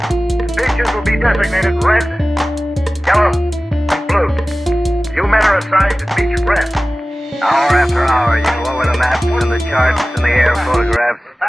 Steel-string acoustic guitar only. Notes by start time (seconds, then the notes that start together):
0.10 F4
0.49 E4
0.67 D4
1.25 C#4
1.44 E4
1.63 F4
2.00 E4
2.20 D4
2.77 C#4
3.15 F4
3.53 E4
3.71 D4
4.29 C#4
4.47 D4
4.66 F4
5.05 E4
5.23 D4
5.80 C#4
6.18 F4
6.56 E4
6.75 D4
7.32 C#4
7.51 E4
7.70 F4
8.08 E4
8.27 D4
8.84 C#4
9.22 F4
9.60 E4
9.79 D4
10.36 C#4
10.55 D4
10.74 F4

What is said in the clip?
the beaches will be designated red, yellow, and blue. You men are assigned to beach red. Hour after hour, you go over the maps and the charts and the air photographs,